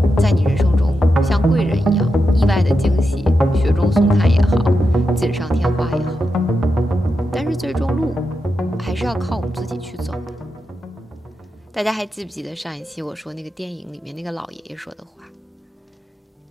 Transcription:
\new Staff \with { instrumentName = "Synth arpeggio sound" } { \clef bass \time 4/4 \key b \major \tempo 4 = 107 cis,16 gis,16 fis,16 cis16 cis,16 cis,16 r16 e,16 cis16 cis,16 e16 r16 gis,16 gis16 b,16 e,16 | cis,16 gis,16 fis,16 cis16 cis,16 cis,16 r16 e,16 cis16 cis,16 e,16 gis,16 gis16 gis,16 e,16 cis,16 | b,16 fis,16 dis,16 b,16 b,16 b,16 r16 dis,16 b,16 b,16 dis16 r16 fis,16 fis16 ais,16 dis,16 | b,16 fis,16 dis,16 b,16 b,16 b,16 r16 dis,16 b,16 b,16 dis16 r16 fis,16 fis16 ais,16 dis,16 |
b,16 fis,16 dis,16 b,16 b,16 b,16 r16 dis,16 b,16 b,16 dis16 r16 fis,16 fis16 ais,16 dis,16 | b,16 fis,16 dis,16 b,16 b,16 b,16 r16 dis,16 b,16 b,16 b,16 b,16 fis,16 ais,16 fis,16 b,16 | }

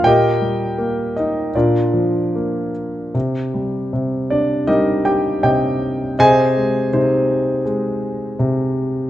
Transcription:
<<
  \new Staff \with { instrumentName = "Grand piano" } { \time 4/4 \key c \minor \tempo 4 = 80 <g' bes' ees'' g''>4. <ees' ees''>8 <d' f' bes' d''>4. r8 | r4. <d' d''>8 <ees' g' bes' ees''>8 <g' g''>8 <g' ees'' g''>4 | <aes' c'' ees'' aes''>4 <c' ees' c''>4 r2 | }
  \new Staff \with { instrumentName = "Grand piano" } { \clef bass \time 4/4 \key c \minor bes,8 g8 bes4 bes,8 f8 bes4 | c8 g8 c4 g4 c4 | c8 aes8 c4 aes4 c4 | }
>>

